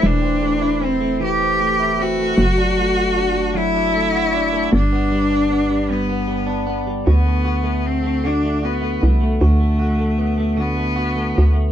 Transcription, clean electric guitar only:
X:1
M:6/8
L:1/16
Q:3/8=51
K:Dmix
V:1 name="Clean electric guitar"
[E,A,CE] C A, E C A, E, C A, E C A, | F, D A, F D A, F, D A, F D A, | G,, B, G, D B, G, G,, B, G, D B, G, | [D,F] A, F A,2 A, [D,F] A, F A, B, A, |
[D,F] A, F A, B, A, [D,F] A, F A, B, A, |]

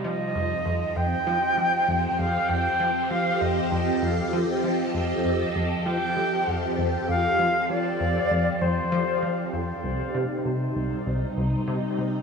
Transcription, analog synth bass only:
X:1
M:4/4
L:1/8
Q:1/4=98
K:Fmix
V:1 name="Analog synth bass" clef=bass
F, F,, F,, F,, F, F, F,, F,, | F,, F, F, F,, F,, F,, F, F, | F,, F,, F,, F, F, F,, F,, F,, | F, F, F,, F,, F,, F, F, F,, |
C,, C, C, C,, C,, C,, C, C, |]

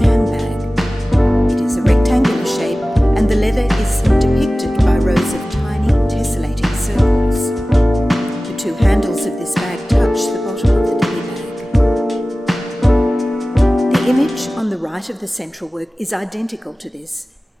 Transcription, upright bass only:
X:1
M:4/4
L:1/8
Q:"Swing 16ths" 1/4=82
K:Gm
V:1 name="Upright bass" clef=bass
G,,,3 G,,, z A,,, z2 | G,,,3 F,,, z G,,, z D,, | G,,,3 G,,, z A,,, z2 | z8 |
z8 |]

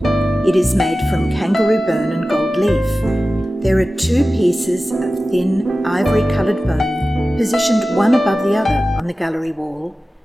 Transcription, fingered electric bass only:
X:1
M:4/4
L:1/16
Q:"Swing 16ths" 1/4=80
K:G
V:1 name="Fingered electric bass" clef=bass
G,,,2 z B,,, z D,,2 z6 z _A,,,2 | A,,,2 z B,,, z E,,2 z8 z | G,,,2 z B,,, z D,,2 z6 z _A,,,2 |]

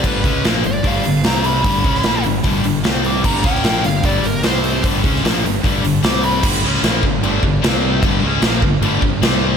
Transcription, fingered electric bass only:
X:1
M:4/4
L:1/8
Q:1/4=150
K:C
V:1 name="Fingered electric bass" clef=bass
G,,, ^C,, _B,,, G,,, G,,, G,,, =C,,2 | G,,, ^C,, _B,,, G,,, G,,, G,,, =C,,2 | G,,, ^C,, _B,,, G,,, G,,, G,,, =C,,2 | G,,, ^C,, _B,,, G,,, G,,, G,,, =C,,2 |
G,,, ^C,, _B,,, G,,, G,,, G,,, =C,,2 | G,,, ^C,, _B,,, G,,, G,,, G,,, =C,,2 |]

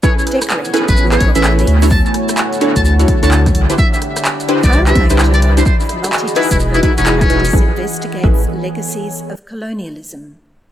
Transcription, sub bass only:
X:1
M:4/4
L:1/16
Q:"Swing 16ths" 1/4=128
K:A
V:1 name="Sub bass" clef=bass
z6 z A,,,3 A,,, A,,,3 D,,2- | D,, z6 D,,3 z D,,3 =C,, z | z6 z =C,,3 C,, C,,4- C,, | z6 z E,,,3 z E,,,3 E,,, z |
A,,, z4 z A,,,2 z8 |]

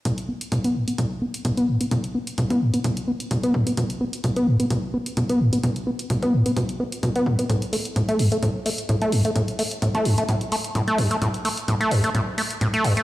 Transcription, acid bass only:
X:1
M:4/4
L:1/16
Q:"Swing 16ths" 1/4=129
K:Ador
V:1 name="Acid bass" clef=bass
B,, z B, z B,, B, A,, B, B,, z B, z B,, B, A,, B, | B,, z B, z B,, B, A,, B, B,, z B, z B,, B, A,, B, | B,, z B, z B,, B, A,, B, B,, z B, z B,, B, A,, B, | B,, z B, z B,, B, A,, B, B,, z B, z B,, B, A,, B, |
A,, z A, z A,, A, G,, A, A,, z A, z A,, A, G,, A, | A,, z A, z A,, A, G,, A, A,, z A, z A,, A, G,, A, | A,, z A, z A,, A, G,, A, A,, z A, z A,, A, G,, A, |]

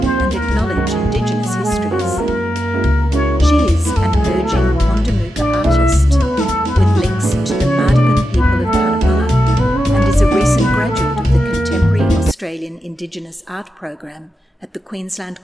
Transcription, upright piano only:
X:1
M:4/4
L:1/8
Q:"Swing" 1/4=214
K:Ebdor
V:1 name="Upright piano"
[F,B,EAc] z4 [E,A,DGB]3 | z4 z [G,CFBd]2 [A,D_FGB] | z3 [A,D_FGB] z2 [A,DFGB]2 | [K:Bdor] z6 [F,B,EAc] z |
[F,B,EAc] z6 z | [E,A,DGB] z6 z | z3 [E,A,DGB]2 [F,B,EAc] z [E,A,DGc]- | [E,A,DGc]2 z4 [A,DGcf] z |
[G,CFBe] z6 z | z [A,DGcf] z6 | z4 z [_B,_DE=G=c]2 [^D,^G,=D=G_B] |]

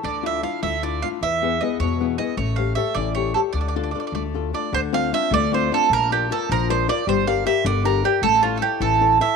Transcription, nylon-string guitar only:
X:1
M:6/8
L:1/8
Q:3/8=103
K:Dm
V:1 name="Nylon-string guitar"
D, [DEF] [DEF] A, [DEF] [DEF] | E, [=B,E^G] [B,EG] =B,, [B,EG] [B,EG] | A, [GA^c] [GAc] E, [GAc] [GAc] | D, [DFA] [DFA] A, [DFA] [DFA] |
D, [CDF] [CDF] A, [CDF] [CDF] | B, [FBd] [FBd] F, [FBd] [FBd] | G, [GBd] [GBd] D, [GBd] [GBd] | A, [EA^c] [EAc] E, [EAc] [EAc] |]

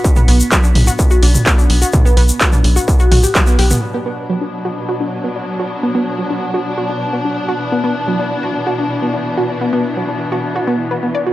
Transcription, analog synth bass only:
X:1
M:4/4
L:1/8
Q:1/4=127
K:Bm
V:1 name="Analog synth bass" clef=bass
z B,,, z B,,, z B,,, z B,,, | z B,,, z B,,, z B,,, z B,,, | z8 | z8 |
z8 | z8 |]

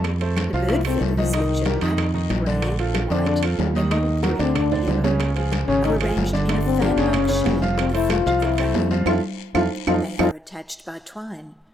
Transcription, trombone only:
X:1
M:4/4
L:1/8
Q:1/4=186
K:Bblyd
V:1 name="Trombone"
z4 E C A, F, | _E,3 z4 z | z3 C D z3 | z3 C D z3 |
z3 _D _E z3 | A, C D2 _D3 z | C E F2 E3 z | F z2 F z F z F |]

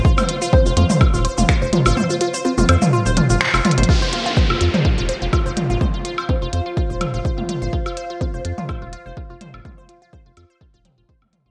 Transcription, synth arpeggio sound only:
X:1
M:4/4
L:1/16
Q:"Swing 16ths" 1/4=125
K:Cphr
V:1 name="Synth arpeggio sound"
F c F F c F F c F F c F F c F F | c F F c F F c F F c F F c F F c | F c F F c F F c F F c F F c F F | c F F c F F c F F c F F c F F c |
F F c F F c F F c F F c F F c F | F c F F c F F c F F C F c z F F |]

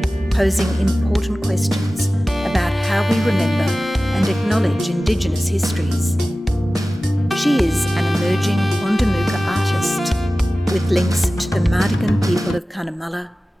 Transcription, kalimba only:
X:1
M:9/8
L:1/8
Q:3/8=71
K:Bb
V:1 name="Kalimba"
G2 D B, G2 D D F | F2 D B, F2 D D F | F2 D B, F2 D D F | F2 D B, F2 D D F |
F2 D B, F2 D D F |]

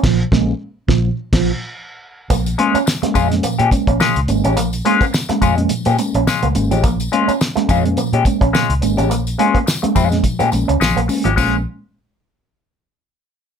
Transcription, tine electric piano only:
X:1
M:4/4
L:1/16
Q:"Swing 16ths" 1/4=106
K:Bbdor
V:1 name="Tine electric piano"
[B,,F,]2 [A,B,D]2 z2 [B,,F,]2 z [B,,F,]2 z4 z | [B,,F,] z [A,B,D] [B,D] z [A,B,D] [B,,F,] [A,B,D] [B,,F,] z [A,B,D] [B,D] [B,,F,] z [A,B,D] [B,D] | [B,,F,] z [A,B,D] [B,D] z [A,B,D] [B,,F,] [A,B,D] [B,,F,] z [A,B,D] [B,D] [B,,F,] z [A,B,D] [B,D] | [B,,F,] z [A,B,D] [B,D] z [A,B,D] [B,,F,] [A,B,D] [B,,F,] z [A,B,D] [B,D] [B,,F,] z [A,B,D] [B,D] |
[B,,F,] z [A,B,D] z2 [A,B,D] [B,,F,] [A,B,D] [B,,F,] z [A,B,D] [B,D] [B,,F,] z [A,B,D] [B,D] | [A,B,D]2 z12 z2 |]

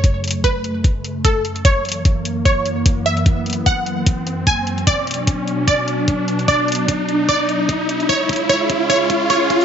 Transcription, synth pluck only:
X:1
M:4/4
L:1/8
Q:"Swing 16ths" 1/4=149
K:Bdor
V:1 name="Synth pluck"
c2 B4 A2 | c4 c3 e- | e2 f4 g2 | d4 d4 |
d4 d4 | c2 c2 c2 c2 |]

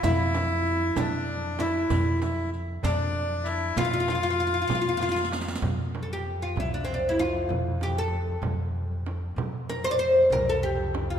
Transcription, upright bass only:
X:1
M:6/8
L:1/8
Q:3/8=64
K:none
V:1 name="Upright bass" clef=bass
F,,3 F,,3 | F,,3 F,,3 | F,,3 F,,3 | F,,3 C,,3 |
F,,3 F,,3 | F,,3 C,,3 |]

